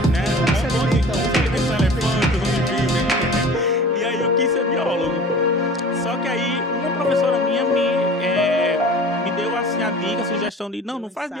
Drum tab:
CC |----------------|----------------|x---------------|----------------|
HH |xxoxxxoxxxoxxxox|xxoxxxoxxxoxxxox|----------------|----------------|
CP |----x-------x---|----x-------x---|----------------|----------------|
BD |o---o---o---o---|o---o-----------|----------------|----------------|

CC |----------------|----------------|
HH |----------------|----------------|
CP |----------------|----------------|
BD |----------------|----------------|